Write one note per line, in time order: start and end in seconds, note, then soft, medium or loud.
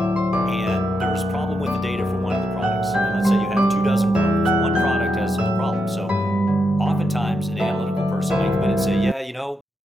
0.00 0.36 D2 medium
0.00 0.35 A2 soft
0.00 2.32 F#3 soft
0.00 0.36 C4 soft
0.00 0.36 E4 soft
0.00 2.33 B4 soft
0.00 0.16 C5 medium
0.00 0.33 D5 medium
0.00 0.36 E5 soft
0.00 0.53 F#5 medium
0.00 2.32 B5 medium
0.00 0.11 D6 medium
0.00 0.28 E6 medium
0.16 0.36 C5 soft
0.16 0.44 C6 medium
0.33 2.29 B1 medium
0.33 1.66 D5 medium
0.33 1.65 D6 medium
0.66 1.97 F#2 soft
0.66 2.30 E5 medium
0.66 1.23 E6 medium
1.00 1.32 A3 soft
1.00 1.65 B3 soft
1.00 1.65 D4 soft
1.00 2.33 F#5 medium
1.00 2.33 F#6 medium
1.33 1.65 A3 soft
1.66 4.18 A3 soft
1.66 2.33 B3 soft
1.66 2.93 D4 soft
1.66 3.57 D5 medium
1.66 3.55 D6 medium
1.98 2.33 F#2 soft
2.30 4.17 B1 medium
2.30 4.15 E5 medium
2.30 4.14 E6 medium
2.62 3.85 A2 soft
2.62 4.45 F#5 medium
2.62 3.15 F#6 medium
2.94 3.24 G3 soft
2.94 3.56 C4 soft
2.94 3.56 D4 soft
2.94 4.76 G5 medium
2.94 4.74 G6 medium
3.25 3.55 G3 soft
3.25 4.18 C5 medium
3.25 4.17 C6 medium
3.56 7.46 G3 soft
3.56 4.18 C4 soft
3.56 4.75 D4 soft
3.56 5.42 D5 medium
3.56 5.41 D6 medium
3.86 4.17 A2 soft
4.15 5.40 E2 medium
4.15 5.38 E5 medium
4.15 5.37 E6 loud
4.45 5.41 B2 soft
4.45 5.41 F#5 medium
4.45 5.41 F#6 medium
4.73 5.05 F#3 soft
4.73 5.71 B3 soft
4.73 8.67 G5 medium
4.73 8.65 G6 loud
4.78 5.41 D4 medium
5.07 5.41 F#3 soft
5.38 6.12 A2 medium
5.38 6.12 E5 medium
5.38 6.12 E6 loud
5.72 8.76 B3 soft
5.72 6.12 C#4 soft
6.09 8.32 G2 medium
6.09 7.59 B4 medium
6.09 9.12 B5 medium
6.47 7.95 D3 soft
6.85 7.21 F#3 soft
6.85 7.58 A3 soft
6.85 7.58 D4 soft
7.23 7.58 F#3 soft
7.59 8.32 F#3 soft
7.59 8.33 A3 soft
7.59 8.33 D4 soft
7.59 8.33 A4 medium
7.59 8.30 B4 medium
7.59 8.20 E5 medium
7.96 8.33 D3 soft
7.96 8.33 D5 medium
8.30 9.12 C2 medium
8.30 9.12 B4 medium
8.30 9.12 C5 medium
8.30 9.12 E5 medium
8.47 9.12 G2 soft
8.62 9.12 G3 soft
8.78 9.12 B3 soft
8.93 9.12 E4 soft
9.08 9.12 G4 soft